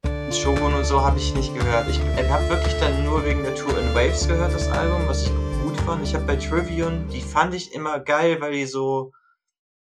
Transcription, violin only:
X:1
M:4/4
L:1/16
Q:1/4=115
K:Dm
V:1 name="Violin"
d8 c4 f3 e- | e8 d4 f3 e | d8 c4 B2 d2 | e4 d2 c2 B6 z2 |]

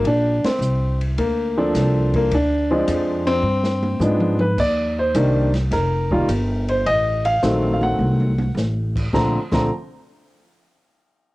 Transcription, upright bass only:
X:1
M:4/4
L:1/8
Q:"Swing" 1/4=106
K:Cdor
V:1 name="Upright bass" clef=bass
B,,, z C,,2 D,,2 C,,2 | D,,2 F,,2 G,,2 _A,,2 | E,,2 C,,2 F,,,2 G,,,2 | A,,,2 B,,,2 C,,2 A,,,2 |
B,,, B,,, z6 |]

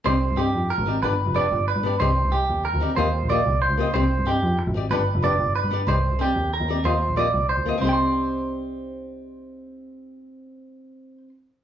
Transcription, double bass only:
X:1
M:12/8
L:1/16
Q:3/8=124
K:Cm
V:1 name="Double bass" clef=bass
C,,3 G,,3 F,,2 z A,,,3 G,,,2 z F,,,3 G,,,3 G,,3 | C,,2 z C,,3 E,,2 z D,,2 z E,,3 B,,,2 z C,,2 z _D,,2 z | C,,3 G,,3 F,,2 z A,,,3 G,,,2 z F,,,3 G,,,3 G,,3 | C,,2 z C,,3 E,,2 z E,,2 z E,,3 B,,,2 z C,,2 z D,,2 z |
C,,24- | C,,24 |]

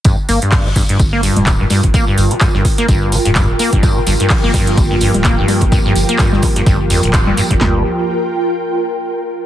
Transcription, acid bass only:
X:1
M:4/4
L:1/16
Q:"Swing 16ths" 1/4=127
K:Gm
V:1 name="Acid bass" clef=bass
G,, z B, G,,2 D, G,, G,, z B, G,,2 D, G,, G,, z | B, G,,2 D, G,, G,, z B, G,,2 D, G,, G,, z B, G,,- | G,, D, G,, G,, z B, G,,2 D, G,, G,, z B, G,,2 D, | G,, G,, z B, G,,2 D, G,, G,, z F,, G,,, z G,, G,, G,, |
G,,2 z12 z2 |]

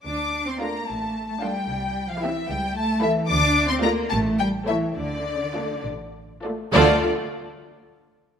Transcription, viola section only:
X:1
M:6/8
L:1/8
Q:3/8=71
K:Dm
V:1 name="Viola section"
z2 [A,D] z2 [A,D] | z2 [CE] z2 [A,E] | z2 [A,F] z2 [A,E] | z2 [A,F] z2 [A,F] |
[A,F] z4 z |]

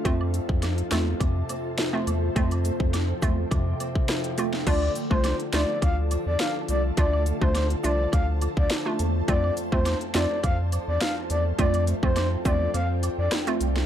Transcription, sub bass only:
X:1
M:4/4
L:1/16
Q:1/4=104
K:Dm
V:1 name="Sub bass" clef=bass
F,,3 F,,3 E,,2 F,,2 z4 E,,2 | F,,3 F,,3 E,,2 F,,2 z6 | D,,2 z C,,2 z D,, z D,,3 E,, z2 C,,2 | D,,3 D,,3 C,,2 D,,3 D,, z2 E,,2 |
F,,2 z E,,2 z F,, z F,,3 E,, z2 E,,2 | F,,3 F,,3 E,,2 F,,3 F,, z2 C,,2 |]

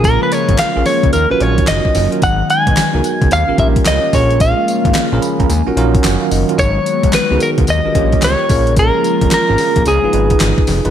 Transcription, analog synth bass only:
X:1
M:4/4
L:1/16
Q:"Swing 16ths" 1/4=110
K:A#phr
V:1 name="Analog synth bass" clef=bass
A,,,2 z G,,, z A,,, z C,, D,, A,,, A,,,2 F,,, z F,,, z | G,,,2 z B,,, z C,, z C,, D,, A,,, A,,,2 C,, z A,,,2- | A,,,2 z G,,, z A,,, z C,, D,, A,,, A,,,2 F,,, z F,,, z | G,,,2 z B,,, z C,, z C,, D,, A,,, A,,,2 C,, z A,,,2- |
A,,,2 z E,,, z G,,, z A,,, C,, G,,, G,,,2 G,,, z E,,, F,,, |]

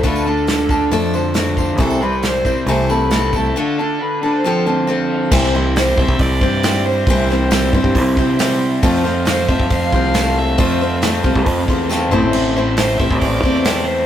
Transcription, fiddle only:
X:1
M:4/4
L:1/8
Q:1/4=137
K:C
V:1 name="Fiddle"
B A3 z4 | A B c2 c B2 A- | A2 B c4 z | z2 c e d3 c- |
c2 z6 | z2 c e f3 e- | e2 z6 | z2 c e d3 c |]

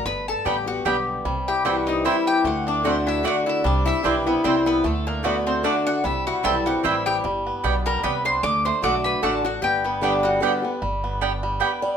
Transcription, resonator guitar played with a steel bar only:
X:1
M:3/4
L:1/16
Q:"Swing" 1/4=150
K:G
V:1 name="Resonator guitar played with a steel bar"
B2 A2 G2 F2 G2 z2 | z2 G2 F2 _E2 =E2 G2 | F2 D2 C2 E2 F2 E2 | D2 E2 D2 B,2 C2 B,2 |
A,2 _B,2 =B,2 C2 D2 F2 | E2 F2 A2 F2 E2 G2 | z6 _B2 =B2 c2 | d2 c2 d2 B2 A2 F2 |
G2 B,2 D2 F4- F z | z12 |]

